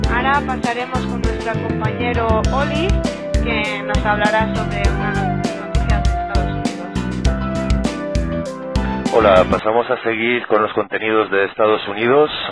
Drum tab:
CC |----------------|x---------------|----------------|----------------|
HH |x-xxxxxx--------|--x-x-x-x-x-x-x-|x-x-x-x-x-x-x-x-|x-x-x-x-x-x-x-x-|
SD |----o---oo------|-oo-o-------o-oo|----o-------o--o|----o-------o--o|
T1 |----------oo----|----------------|----------------|----------------|
T2 |------------o---|----------------|----------------|----------------|
FT |--------------oo|----------------|----------------|----------------|
BD |o-------o-------|o--o--o---o-----|o-----ooo-o-----|o--o--o---o-----|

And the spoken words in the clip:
Ahora pasaremos con nuestro compañero Oli, que nos hablará sobre unas noticias de Estados Unidos. Gracias. Hola, pasamos a seguir con los contenidos de Estados Unidos.